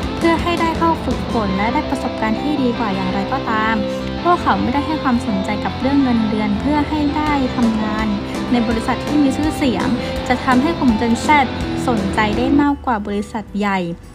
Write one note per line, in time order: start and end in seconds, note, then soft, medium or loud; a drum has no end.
0.02 0.18 F1 loud
0.02 1.46 F2 medium
0.02 1.44 C3 loud
0.02 1.47 F3 loud
0.02 1.26 A3 medium
0.02 1.25 A4 medium
0.02 kick loud
0.02 crash medium
0.21 0.36 F1 medium
0.21 0.39 F2 loud
0.21 0.39 C3 medium
0.21 0.39 F3 loud
0.21 snare loud
0.39 0.69 F1 loud
0.39 0.56 F2 loud
0.39 0.56 C3 loud
0.39 0.57 F3 loud
0.39 kick loud
0.39 crash medium
0.57 0.74 F2 medium
0.57 0.74 C3 medium
0.57 0.75 F3 medium
0.57 snare loud
0.66 kick medium
0.75 0.90 F2 loud
0.75 0.92 F2 medium
0.75 0.92 C3 loud
0.75 0.93 F3 loud
0.75 kick loud
0.75 snare medium
0.92 1.08 F1 loud
0.92 1.09 F2 medium
0.92 1.10 C3 medium
0.92 1.11 F3 medium
1.11 1.41 B1 medium
1.11 1.27 F2 loud
1.11 1.28 C3 loud
1.11 1.28 F3 loud
1.11 1.28 B3 medium
1.11 1.29 B4 loud
1.11 kick loud
1.11 snare loud
1.28 1.46 F2 medium
1.28 1.44 C3 medium
1.28 1.46 F3 loud
1.28 1.63 C4 medium
1.28 1.65 C5 loud
1.28 snare loud
1.46 1.60 C2 loud
1.46 2.72 C3 loud
1.46 2.73 G3 loud
1.46 2.72 C4 loud
1.65 1.78 C2 medium
1.65 1.83 D4 medium
1.65 1.84 D5 medium
1.83 1.96 C2 medium
1.83 2.01 E4 medium
1.83 2.01 E5 loud
2.02 2.14 G2 medium
2.02 2.36 E4 medium
2.02 2.39 E5 medium
2.20 2.32 C2 medium
2.37 2.50 C2 loud
2.37 2.55 G4 medium
2.37 2.54 G5 loud
2.56 2.69 C2 medium
2.56 2.73 E4 medium
2.56 2.74 E5 medium
2.73 2.87 C2 medium
2.73 2.90 C3 medium
2.73 2.91 G3 medium
2.73 2.93 C4 medium
2.73 2.92 D4 medium
2.73 2.92 D5 medium
2.91 3.05 C2 loud
2.91 4.17 C3 loud
2.91 4.18 G3 medium
2.91 3.10 C4 medium
2.91 4.17 C4 loud
2.91 3.09 C5 loud
3.09 3.23 C2 medium
3.09 3.27 B3 medium
3.09 3.28 B4 medium
3.28 3.41 C2 medium
3.28 3.97 C4 medium
3.28 3.97 C5 medium
3.47 3.60 G2 medium
3.64 3.77 C2 loud
3.83 3.96 C2 medium
4.01 4.14 C2 medium
4.01 4.18 G3 medium
4.01 4.18 G4 medium
4.17 4.32 C2 medium
4.17 4.36 C3 medium
4.17 4.36 G3 medium
4.17 4.53 A3 medium
4.17 7.29 C4 medium
4.17 4.56 A4 loud
4.36 4.50 F1 loud
4.36 5.62 F2 loud
4.36 5.63 C3 loud
4.36 5.62 F3 loud
4.55 4.68 F1 medium
4.55 4.72 B3 medium
4.55 4.73 B4 medium
4.73 4.86 F1 medium
4.73 4.90 C4 medium
4.73 4.90 C5 medium
4.91 5.05 C2 medium
4.91 5.26 C4 medium
4.91 5.29 C5 loud
5.10 5.23 F1 medium
5.27 5.41 F1 loud
5.27 5.45 E4 medium
5.27 5.46 E5 loud
5.46 5.59 F1 medium
5.46 5.63 C4 medium
5.46 5.64 C5 medium
5.63 5.77 F1 medium
5.63 5.80 F2 medium
5.63 5.81 C3 medium
5.63 5.80 F3 medium
5.63 5.81 B3 medium
5.63 5.83 B4 medium
5.81 5.96 F1 loud
5.81 7.07 F2 loud
5.81 7.08 C3 loud
5.81 7.07 F3 loud
5.81 5.99 A3 medium
5.81 6.00 A4 medium
6.00 6.13 F1 medium
6.00 6.17 G3 medium
6.00 6.17 G4 medium
6.18 6.32 F1 loud
6.18 6.87 A3 medium
6.18 6.93 A4 medium
6.37 6.50 C2 medium
6.55 6.68 F1 loud
6.72 6.85 F1 medium
6.91 7.03 F1 medium
6.91 7.08 B3 medium
6.91 7.09 B4 loud
7.08 7.21 F1 medium
7.08 7.27 F2 medium
7.08 7.25 C3 medium
7.08 7.25 F3 medium
7.08 7.43 C4 medium
7.08 7.45 C5 medium
7.26 7.40 C2 medium
7.26 8.52 C3 medium
7.26 8.53 G3 loud
7.26 8.53 C4 loud
7.26 kick loud
7.26 crash medium
7.44 7.57 C2 medium
7.44 7.62 D4 medium
7.44 7.64 D5 medium
7.62 7.76 C2 medium
7.62 7.80 E4 medium
7.62 7.81 E5 medium
7.62 snare loud
7.62 crash medium
7.80 7.93 G2 medium
7.80 8.16 E4 medium
7.80 8.15 E5 loud
7.99 8.12 C2 loud
7.99 kick loud
7.99 crash medium
8.17 8.30 C2 loud
8.35 8.48 C2 medium
8.35 8.52 D4 medium
8.35 8.54 D5 medium
8.35 snare loud
8.35 crash medium
8.53 8.66 C2 medium
8.53 8.69 C3 medium
8.53 8.71 G3 medium
8.53 8.73 C4 medium
8.53 8.88 E4 medium
8.53 8.91 E5 medium
8.71 8.84 C2 loud
8.71 9.97 C3 loud
8.71 9.98 G3 medium
8.71 9.96 C4 loud
8.71 kick loud
8.71 crash medium
8.89 9.02 C2 medium
8.89 9.07 F4 medium
8.89 9.09 F5 medium
9.07 9.21 C2 loud
9.07 9.25 G4 medium
9.07 9.25 G5 medium
9.07 snare loud
9.07 crash medium
9.25 9.39 G2 medium
9.25 9.60 G4 medium
9.25 9.60 G5 loud
9.43 9.57 C2 loud
9.43 kick loud
9.43 crash medium
9.62 9.75 C2 medium
9.80 9.93 C2 medium
9.80 9.98 B3 medium
9.80 9.99 B4 medium
9.80 snare loud
9.80 crash medium
9.98 10.11 E2 medium
9.98 10.16 C3 medium
9.98 10.16 G3 medium
9.98 10.15 C4 medium
9.98 10.32 C4 medium
9.98 10.36 C5 medium
10.16 10.29 F1 loud
10.16 11.42 F2 loud
10.16 11.43 C3 loud
10.16 11.41 F3 loud
10.16 kick loud
10.16 crash medium
10.35 10.48 F1 loud
10.35 10.52 D4 medium
10.35 10.53 D5 medium
10.52 10.66 F1 loud
10.52 10.69 E4 medium
10.52 10.69 E5 medium
10.52 snare loud
10.52 crash medium
10.70 10.84 C2 medium
10.70 10.88 E4 medium
10.70 10.90 E5 medium
10.88 11.02 F1 loud
10.88 11.14 D4 medium
10.88 11.17 D5 medium
10.88 kick loud
10.88 crash medium
11.07 11.20 F1 loud
11.15 11.41 C4 medium
11.15 11.41 C5 medium
11.24 11.38 F1 medium
11.24 snare loud
11.24 crash medium
11.42 11.56 F1 loud
11.42 11.59 F2 medium
11.42 11.61 C3 medium
11.42 11.60 F3 medium
11.42 12.63 B3 medium
11.42 12.63 B4 medium
11.60 11.74 E1 medium
11.60 12.63 E2 loud
11.60 12.63 B2 loud
11.60 12.63 E3 loud
11.60 kick loud
11.60 crash medium
11.78 11.92 E1 loud
11.97 12.10 E1 loud
11.97 snare loud
11.97 crash medium
12.14 12.28 B1 medium
12.32 12.46 E1 loud
12.32 kick loud
12.32 snare medium
12.51 12.63 E1 loud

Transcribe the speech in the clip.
เพื่อให้ได้เข้าฝึกฝนและได้ประสบการณ์ที่ดีกว่าอย่างไรก็ตามพวกเขาไม่ได้ให้ความสนใจกับเรื่องเงินเดือนเพื่อให้ได้ทำงานในบริษัทที่มีชื่อเสียง จะทำให้กลุ่ม Gen Z สนใจได้มากกว่าบริษัทใหญ่